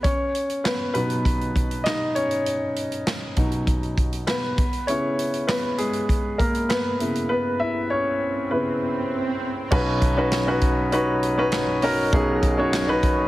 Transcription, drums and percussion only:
0.04 kick, closed hi-hat
0.35 closed hi-hat
0.50 closed hi-hat
0.65 snare, clap, closed hi-hat
0.95 closed hi-hat
1.10 closed hi-hat
1.25 kick, closed hi-hat
1.41 closed hi-hat
1.56 kick, closed hi-hat
1.71 closed hi-hat
1.86 snare, clap, closed hi-hat
2.16 closed hi-hat
2.31 closed hi-hat
2.46 closed hi-hat
2.76 closed hi-hat
2.92 closed hi-hat
3.07 snare, clap, closed hi-hat
3.37 kick, closed hi-hat
3.52 closed hi-hat
3.67 kick, closed hi-hat
3.83 closed hi-hat
3.98 kick, closed hi-hat
4.13 closed hi-hat
4.27 snare, clap, closed hi-hat
4.58 kick, closed hi-hat
4.73 closed hi-hat
4.88 closed hi-hat
5.19 closed hi-hat
5.34 closed hi-hat
5.48 snare, clap, closed hi-hat
5.78 closed hi-hat
5.93 closed hi-hat
6.09 kick, closed hi-hat
6.39 kick, closed hi-hat
6.55 closed hi-hat
6.70 snare, clap, closed hi-hat
7.00 closed hi-hat
7.15 closed hi-hat
9.72 kick, crash
10.02 kick, closed hi-hat
10.32 snare, clap, closed hi-hat
10.61 kick, closed hi-hat
10.92 closed hi-hat
11.23 closed hi-hat
11.52 snare, clap, closed hi-hat
11.82 open hi-hat
12.13 kick, closed hi-hat
12.43 kick, closed hi-hat
12.73 snare, clap, closed hi-hat
13.03 kick, closed hi-hat

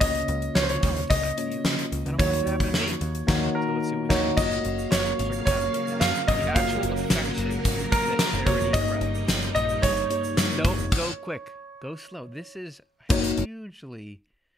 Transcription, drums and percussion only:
0.01 kick, closed hi-hat
0.15 closed hi-hat
0.28 closed hi-hat
0.42 closed hi-hat
0.55 snare
0.69 closed hi-hat
0.83 kick, closed hi-hat
0.96 closed hi-hat
1.10 kick, closed hi-hat
1.24 closed hi-hat
1.38 closed hi-hat
1.52 closed hi-hat
1.65 snare
1.79 closed hi-hat
1.92 closed hi-hat
2.06 closed hi-hat
2.19 kick, closed hi-hat
2.33 closed hi-hat
2.47 closed hi-hat
2.60 kick, closed hi-hat
2.74 snare
2.88 closed hi-hat
3.01 closed hi-hat
3.15 closed hi-hat
3.28 kick, snare, crash
4.10 kick, snare, crash
4.37 kick, crash, shaker
4.51 shaker
4.65 closed hi-hat
4.79 shaker
4.92 snare, closed hi-hat, shaker
5.05 shaker
5.19 closed hi-hat
5.32 shaker
5.47 kick, closed hi-hat, shaker
5.60 shaker
5.74 closed hi-hat
5.87 shaker
6.01 snare, closed hi-hat, shaker
6.15 shaker
6.28 kick, closed hi-hat
6.42 shaker
6.56 kick, closed hi-hat, shaker
6.70 shaker
6.83 closed hi-hat
6.97 shaker
7.10 snare, closed hi-hat, shaker
7.24 shaker
7.38 closed hi-hat
7.51 shaker
7.65 kick, closed hi-hat, shaker
7.78 shaker
7.92 kick, closed hi-hat
8.06 shaker
8.19 snare, closed hi-hat, shaker
8.33 shaker
8.47 kick, closed hi-hat
8.60 shaker
8.74 kick, closed hi-hat, shaker
8.87 shaker
9.01 closed hi-hat
9.15 shaker
9.28 snare, closed hi-hat, shaker
9.42 shaker
9.56 closed hi-hat
9.69 shaker
9.83 kick, closed hi-hat, shaker
9.97 shaker
10.10 closed hi-hat
10.24 shaker
10.37 snare, closed hi-hat, shaker
10.51 shaker
10.65 kick, closed hi-hat
10.79 shaker
10.92 kick, crash
13.10 kick, crash, shaker
13.24 closed hi-hat, shaker
13.37 closed hi-hat

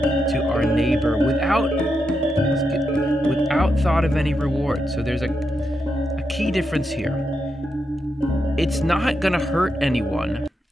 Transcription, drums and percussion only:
0.03 kendang low
0.19 kendang slap
0.34 kendang low
0.49 kendang slap
0.63 kendang high
0.92 kendang low
1.36 kendang slap
1.79 kendang high
1.95 kendang slap
2.09 kendang high
2.23 kendang slap
2.37 kendang low
2.52 kendang slap
2.95 kendang low
3.11 kendang slap
3.25 kendang high
3.39 kendang slap
3.98 kendang slap
4.12 kendang high, kendang low
4.26 kendang slap
4.41 kendang high
4.70 kendang low
4.85 kendang slap
4.99 kendang low
5.14 kendang slap
5.28 kendang high
5.58 kendang low
6.31 kendang slap
6.46 kendang high
6.61 kendang slap
6.75 kendang high
7.04 kendang low
7.20 kendang slap
8.22 kendang high
8.67 kendang slap
8.81 kendang high, kendang low
8.96 kendang slap
9.10 kendang high
9.40 kendang low
9.55 kendang slap
9.70 kendang low
9.85 kendang slap

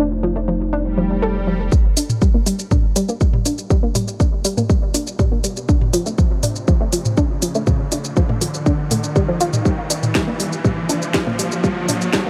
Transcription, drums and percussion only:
1.72 kick, shaker
1.97 open hi-hat, shaker
2.10 mid tom, shaker
2.22 kick, shaker
2.46 open hi-hat, shaker
2.59 shaker
2.71 kick, mid tom, shaker
2.96 open hi-hat, shaker
3.09 shaker
3.21 kick, shaker
3.33 mid tom
3.45 open hi-hat, shaker
3.58 shaker
3.70 kick, shaker
3.95 mid tom, open hi-hat, shaker
4.08 shaker
4.20 kick, shaker
4.45 open hi-hat, shaker
4.57 mid tom, shaker
4.70 kick, shaker
4.94 open hi-hat, shaker
5.07 shaker
5.19 kick, mid tom, shaker
5.44 open hi-hat, shaker
5.57 shaker
5.69 kick, shaker
5.81 mid tom
5.94 open hi-hat, shaker
6.06 shaker
6.18 kick, shaker
6.43 mid tom, open hi-hat, shaker
6.56 shaker
6.68 kick, shaker
6.93 open hi-hat, shaker
7.05 mid tom, shaker
7.17 kick, shaker
7.42 open hi-hat, shaker
7.55 shaker
7.67 kick, mid tom, shaker
7.92 open hi-hat, shaker
8.04 shaker
8.17 kick, shaker
8.29 mid tom
8.41 open hi-hat, shaker
8.54 shaker
8.66 kick, shaker
8.91 mid tom, open hi-hat, shaker
9.04 shaker
9.16 kick, shaker
9.41 open hi-hat, shaker
9.53 mid tom, shaker
9.65 kick, shaker
9.90 open hi-hat, shaker
10.03 mid tom, shaker
10.15 kick, snare, shaker
10.40 open hi-hat, shaker
10.53 shaker
10.65 kick, mid tom, shaker
10.89 open hi-hat, shaker
11.02 shaker
11.14 kick, snare, shaker
11.27 mid tom
11.39 open hi-hat, shaker
11.52 shaker
11.64 kick, shaker
11.89 mid tom, open hi-hat, shaker
12.01 shaker
12.13 kick, snare, shaker

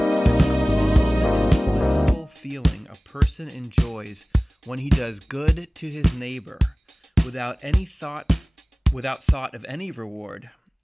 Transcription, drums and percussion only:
0.12 closed hi-hat, tambourine
0.26 kick, closed hi-hat
0.39 kick, snare, tambourine
0.68 open hi-hat, tambourine
0.82 closed hi-hat, tambourine
0.96 kick, closed hi-hat, tambourine
1.23 closed hi-hat, tambourine
1.37 closed hi-hat, tambourine
1.52 kick, snare, tambourine
1.80 open hi-hat, tambourine
1.94 closed hi-hat, tambourine
2.07 kick, closed hi-hat, tambourine
2.35 closed hi-hat, tambourine
2.50 closed hi-hat
2.65 kick, snare, tambourine
2.94 closed hi-hat, tambourine
3.08 closed hi-hat, tambourine
3.22 kick, closed hi-hat, tambourine
3.50 closed hi-hat, tambourine
3.64 closed hi-hat
3.78 kick, snare, tambourine
4.06 closed hi-hat, tambourine
4.21 closed hi-hat, tambourine
4.34 kick, closed hi-hat, tambourine
4.50 closed hi-hat, tambourine
4.63 closed hi-hat, tambourine
4.77 closed hi-hat
4.91 kick, snare, tambourine
5.06 closed hi-hat
5.21 closed hi-hat, tambourine
5.34 closed hi-hat
5.48 kick, closed hi-hat, tambourine
5.76 closed hi-hat, tambourine
5.91 closed hi-hat, tambourine
6.04 kick, snare, tambourine
6.32 closed hi-hat, tambourine
6.47 closed hi-hat
6.61 kick, closed hi-hat, tambourine
6.77 tambourine
6.88 closed hi-hat, tambourine
7.04 closed hi-hat
7.17 kick, snare, tambourine
7.46 closed hi-hat, tambourine
7.59 closed hi-hat, tambourine
7.73 kick, closed hi-hat, tambourine
8.01 closed hi-hat, tambourine
8.16 closed hi-hat, tambourine
8.29 kick, snare, tambourine
8.44 closed hi-hat
8.57 closed hi-hat, tambourine
8.72 closed hi-hat
8.86 kick, closed hi-hat, tambourine
9.02 tambourine
9.14 closed hi-hat, tambourine
9.28 kick, closed hi-hat

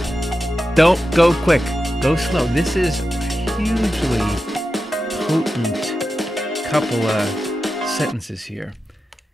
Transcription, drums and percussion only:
0.04 closed hi-hat
0.22 closed hi-hat
0.32 closed hi-hat
0.41 closed hi-hat
0.59 closed hi-hat
0.76 snare, closed hi-hat
0.85 snare, closed hi-hat
0.95 snare, closed hi-hat
1.12 snare, closed hi-hat
1.22 snare, closed hi-hat
1.30 snare, closed hi-hat
1.48 closed hi-hat
1.57 snare
1.66 closed hi-hat
1.85 closed hi-hat
2.02 closed hi-hat
2.22 closed hi-hat
2.30 snare
2.39 snare, closed hi-hat
2.57 closed hi-hat
2.66 snare, closed hi-hat
2.84 closed hi-hat
2.94 closed hi-hat
3.11 closed hi-hat
3.21 closed hi-hat
3.30 closed hi-hat
3.47 snare, closed hi-hat
3.65 closed hi-hat
3.75 snare
3.83 snare, closed hi-hat
3.93 snare, closed hi-hat
4.02 snare, closed hi-hat
4.11 snare, closed hi-hat
4.19 snare, closed hi-hat
4.28 snare, closed hi-hat
4.37 kick, closed hi-hat
4.47 snare
4.55 kick, closed hi-hat
4.74 snare, closed hi-hat
4.92 closed hi-hat
5.10 closed hi-hat
5.20 snare
5.28 snare, closed hi-hat
5.46 snare, closed hi-hat
5.55 kick
5.64 closed hi-hat
5.74 snare
5.82 kick, closed hi-hat
6.00 kick, closed hi-hat
6.10 closed hi-hat
6.18 snare, closed hi-hat
6.27 kick
6.37 closed hi-hat
6.55 closed hi-hat
6.63 closed hi-hat
6.74 snare, closed hi-hat
6.82 snare
6.91 closed hi-hat
7.01 snare
7.09 snare, closed hi-hat
7.18 snare, closed hi-hat
7.23 kick, snare, closed hi-hat
7.27 closed hi-hat
7.36 snare
7.44 kick, closed hi-hat
7.63 snare, closed hi-hat
8.00 closed hi-hat
8.08 snare

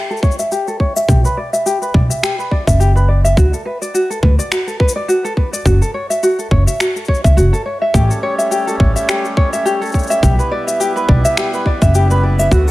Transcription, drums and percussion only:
0.11 shaker
0.17 shaker
0.23 kick, shaker
0.31 shaker
0.39 shaker
0.52 shaker
0.68 shaker
0.80 kick
0.96 shaker
1.09 kick, shaker
1.25 shaker
1.54 shaker
1.66 shaker
1.82 shaker
1.94 kick
2.11 shaker
2.23 finger snap, shaker
2.40 shaker
2.51 kick
2.67 kick, shaker
2.81 shaker
2.97 shaker
3.25 shaker
3.37 kick, shaker
3.54 shaker
3.82 shaker
3.95 shaker
4.11 shaker
4.23 kick
4.39 shaker
4.52 finger snap, shaker
4.68 shaker
4.80 kick
4.89 shaker
5.09 shaker
5.25 shaker
5.37 kick
5.54 shaker
5.66 kick, shaker
5.82 shaker
6.11 shaker
6.23 shaker
6.39 shaker
6.51 kick
6.68 shaker
6.80 finger snap, shaker
6.96 shaker
7.05 kick, shaker
7.14 shaker
7.24 kick, shaker
7.38 shaker
7.54 shaker
7.94 kick, shaker
8.11 shaker
8.39 shaker
8.52 shaker
8.68 shaker
8.80 kick
8.96 shaker
9.09 finger snap, shaker
9.25 shaker
9.37 kick
9.53 shaker
9.66 shaker
9.82 shaker
9.85 shaker
9.89 shaker
9.92 kick, shaker
9.95 shaker
9.99 shaker
10.03 shaker
10.07 shaker
10.11 shaker
10.23 kick, shaker
10.39 shaker
10.68 shaker
10.81 shaker
10.97 shaker
11.09 kick
11.25 shaker
11.37 finger snap, shaker
11.54 shaker
11.66 kick
11.82 kick, shaker
11.95 shaker
12.11 shaker
12.39 shaker
12.51 kick, shaker

